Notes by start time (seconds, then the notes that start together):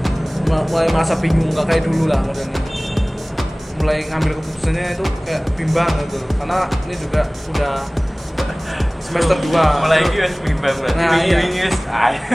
0.05 kick, clap, closed hi-hat
0.16 closed hi-hat
0.26 open hi-hat
0.36 closed hi-hat
0.47 kick, closed hi-hat
0.57 closed hi-hat
0.68 open hi-hat
0.78 closed hi-hat
0.89 kick, clap, closed hi-hat
0.99 closed hi-hat
1.09 open hi-hat
1.20 closed hi-hat
1.30 kick, closed hi-hat
1.41 closed hi-hat
1.51 open hi-hat
1.61 closed hi-hat
1.72 kick, clap, closed hi-hat
1.82 closed hi-hat
1.93 open hi-hat
2.03 closed hi-hat
2.14 kick, closed hi-hat
2.24 closed hi-hat
2.34 open hi-hat
2.45 closed hi-hat
2.55 kick, clap, closed hi-hat
2.66 clap, closed hi-hat
2.76 open hi-hat
2.86 closed hi-hat
2.97 kick, closed hi-hat
3.07 closed hi-hat
3.18 open hi-hat
3.28 closed hi-hat
3.39 kick, clap, closed hi-hat
3.49 closed hi-hat
3.59 open hi-hat
3.70 closed hi-hat
3.80 kick, closed hi-hat
3.91 closed hi-hat
4.01 open hi-hat
4.11 closed hi-hat
4.22 kick, clap, closed hi-hat
4.32 closed hi-hat
4.43 open hi-hat
4.53 closed hi-hat
4.64 kick, closed hi-hat
4.74 closed hi-hat
4.84 open hi-hat
4.95 closed hi-hat
5.05 kick, clap, closed hi-hat
5.16 closed hi-hat
5.26 open hi-hat
5.37 closed hi-hat
5.47 kick, closed hi-hat
5.57 closed hi-hat
5.68 open hi-hat
5.78 closed hi-hat
5.89 kick, clap, closed hi-hat
5.99 clap, closed hi-hat
6.09 open hi-hat
6.20 closed hi-hat
6.30 kick, closed hi-hat
6.41 closed hi-hat
6.51 open hi-hat
6.62 closed hi-hat
6.72 kick, clap, closed hi-hat
6.82 closed hi-hat
6.93 open hi-hat
7.03 closed hi-hat
7.14 kick, closed hi-hat
7.24 closed hi-hat
7.34 open hi-hat
7.45 closed hi-hat
7.55 kick, clap, closed hi-hat
7.66 closed hi-hat
7.76 open hi-hat
7.87 closed hi-hat
7.97 kick, closed hi-hat
8.07 closed hi-hat
8.18 open hi-hat
8.28 closed hi-hat
8.39 kick, clap, closed hi-hat
8.49 closed hi-hat
8.59 open hi-hat
8.70 closed hi-hat
8.80 kick, closed hi-hat
8.91 closed hi-hat
9.01 open hi-hat
9.12 closed hi-hat
9.22 kick, snare, clap, closed hi-hat
9.32 snare, closed hi-hat
9.43 snare, open hi-hat
9.53 snare, closed hi-hat
9.64 kick, closed hi-hat, crash
9.74 closed hi-hat
9.84 open hi-hat
9.95 closed hi-hat
10.05 kick, clap, closed hi-hat
10.16 closed hi-hat
10.26 open hi-hat
10.37 closed hi-hat
10.47 kick, closed hi-hat
10.57 closed hi-hat
10.68 open hi-hat
10.78 closed hi-hat
10.89 kick, clap, closed hi-hat
10.99 closed hi-hat
11.09 open hi-hat
11.20 closed hi-hat
11.30 kick, closed hi-hat
11.41 closed hi-hat
11.51 open hi-hat
11.62 closed hi-hat
11.72 kick, clap, closed hi-hat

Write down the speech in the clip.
mulai merasa bingung nggak kayak dulu lah modelnya mulai ngambil keputusannya itu kayak bimbang gitu karena ini juga udah semester 2 Mulai iki wis bimbang berarti. Nah, iya. Wingi wis.